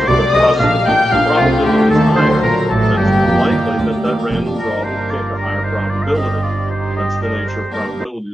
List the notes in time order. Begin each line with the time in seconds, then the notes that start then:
0.07 C2 C3 A3 F#4 D5 D6
0.22 F#4
0.33 C2 C3 F#4 A4 D#5 D#6
0.48 A#4
0.59 A#1 A#2 D4 F5 F6
0.74 G4
0.86 A#1 A#2 A#3 D4 G5 G6
1.00 G4
1.11 A#1 A#2 D4 A#4 F5 F6
1.26 C5
1.37 C2 C3 A3 F4 F5
1.52 G4
1.63 D2 D3 A3 G4 G5
1.78 G4
1.90 D#2 D#3 A4 A5
2.05 A#4
2.16 D2 D3 F#3 C5 C6
2.31 A4
2.44 A#1 A#2 D4 A#4 A#5
2.58 A4
2.70 A1 A2 A4 D5 A5
2.84 D#5
2.97 G1 G2 A#3 G4 G5
3.12 A#4
3.24 F1 F2 D4
3.38 A#4
3.50 D#2 D5
3.65 D#5
3.77 D2 D5
3.92 G4
4.04 D#2 D5
4.19 A#4
4.31 F1 F2 G4
4.45 D4
4.53 G1 A#3 D4
4.58 G2 D4 A#4 D6
4.84 D#4 C5
5.10 F4 D5
5.38 D4 A#4 A#5
5.64 D#4 C5
5.90 F4 D5
6.03 A4 F5
6.14 C4 D#4 G4 D#5 C6
6.43 F4 D5
6.68 D#4 C5
6.96 G4 D#5
7.22 D4 A#4
7.48 D#4 C5
7.71 G1 G2 A#3 D4 G4 A#4
7.76 D6
7.99 D#4 C5